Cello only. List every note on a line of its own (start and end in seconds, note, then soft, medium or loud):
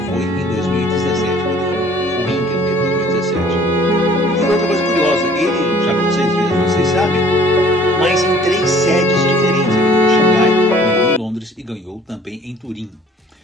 0.07 0.58 C#4 medium
0.61 2.26 F#4 medium
2.25 3.36 A4 medium
3.34 4.39 G#4 medium
4.39 5.43 F4 medium
5.45 6.52 G#4 medium
6.50 7.03 F#4 medium
7.03 8.64 F#4 medium
8.62 9.15 A4 medium
9.13 9.65 G#4 medium
9.66 10.68 F#4 medium
10.71 11.16 E4 medium